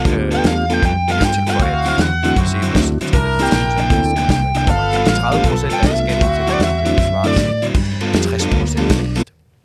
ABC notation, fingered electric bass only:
X:1
M:4/4
L:1/8
Q:"Swing" 1/4=156
K:Gmix
V:1 name="Fingered electric bass" clef=bass
D,,2 E,,2 F,,2 G,,2 | D,,2 E,,2 ^F,,2 D,, z | C,,2 _B,,,2 D,,2 C,,2 | G,,,2 A,,,2 B,,, z C,,2 |
D,,2 E,,2 ^F,,2 A,,2 | G,,2 F,,2 D,,2 B,,,2 |]